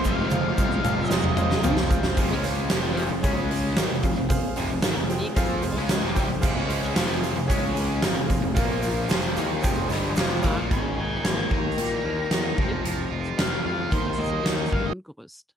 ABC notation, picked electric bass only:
X:1
M:4/4
L:1/16
Q:1/4=112
K:Fm
V:1 name="Picked electric bass" clef=bass
F,,,2 F,,,2 C,,2 F,,,2 F,,,2 F,,,2 F,,,2 F,,,2 | F,,, D,,3 F,,,3 F,,, D,,4 A,,, F,,, F,,, F,,,- | F,,, z F,,, F,,, A,,, F,,,2 z F,,2 F,,, D,,2 F,,, C,, F,,, | F,,, D,,3 F,,,3 F,,, D,,4 A,,, F,,, F,,, F,,, |
B,,,4 F,,,2 E,,2 F,,,2 G,,,2 F,,,2 E,, B,,, | A,,,2 A,,,2 A,,,2 E,,2 B,,2 E,,2 =E,,2 F,,,2 | F,,,2 F,,,2 F,,,2 F,,2 E,,2 E,,2 E,,2 G,,,2 |]